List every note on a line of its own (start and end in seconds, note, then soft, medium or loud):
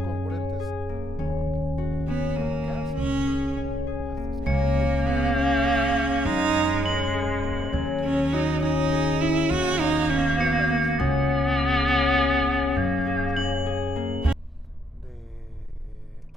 0.00 1.16 F#2 medium
0.00 0.83 A#3 medium
0.00 0.29 C#4 medium
0.00 0.59 G#4 medium
0.30 1.19 C#4 medium
0.60 2.87 G#4 medium
0.89 4.11 A#3 medium
1.19 2.94 D#2 medium
1.19 2.08 C#4 medium
1.78 4.22 F#4 medium
2.08 2.38 B3 medium
2.08 2.67 C#4 medium
2.36 2.95 A#3 medium
2.36 4.50 A#4 medium
2.68 3.56 C#4 medium
2.96 4.43 C#2 medium
2.96 3.52 C#4 medium
3.27 3.87 G#4 medium
3.57 4.45 C#4 medium
3.87 5.05 G#4 medium
4.17 7.38 A#3 medium
4.45 6.21 C#2 medium
4.45 5.08 A#3 medium
4.45 6.27 A#3 loud
4.45 5.35 C#4 medium
4.45 5.31 C#7 soft
5.06 5.36 B3 medium
5.06 5.64 G#4 medium
5.35 5.94 C#4 medium
5.35 6.27 C#4 medium
5.65 6.53 G#4 medium
5.94 6.83 C#4 medium
6.25 7.70 F#2 medium
6.25 7.74 G#3 medium
6.25 6.84 D#4 medium
6.54 7.13 G#4 medium
6.84 7.73 C#4 medium
6.84 7.69 F#7 medium
7.14 8.91 G#4 medium
7.43 10.16 A#3 medium
7.73 9.47 D#2 medium
7.73 9.24 F#3 medium
7.73 8.62 C#4 medium
8.04 8.35 C#4 medium
8.32 8.62 D#4 medium
8.32 9.80 F#4 medium
8.62 9.21 C#4 medium
8.62 9.22 D#4 medium
8.92 11.19 G#4 medium
9.21 10.99 C#4 medium
9.21 9.52 E4 medium
9.50 10.96 D#2 medium
9.50 11.01 A#3 loud
9.50 9.82 F#4 medium
9.80 10.11 D#4 medium
9.80 10.39 F#4 medium
10.10 10.76 B3 medium
10.10 10.40 C#4 medium
10.39 10.84 B3 medium
10.39 12.84 F#4 medium
10.39 11.24 C#7 medium
10.70 13.91 A#3 medium
10.99 12.73 C#2 medium
10.99 12.79 B3 loud
10.99 11.88 C#4 medium
11.58 12.17 G#4 medium
11.88 12.47 C#4 medium
12.17 13.06 G#4 medium
12.47 13.36 C#4 medium
12.76 14.22 F#2 medium
12.76 13.98 A#3 medium
13.07 13.65 G#4 medium
13.36 14.25 C#4 medium
13.36 14.20 F#7 soft
13.66 14.33 G#4 medium
13.96 14.33 A#3 medium
14.24 14.33 D#2 medium
14.24 14.33 A#3 loud
14.24 14.33 C#4 medium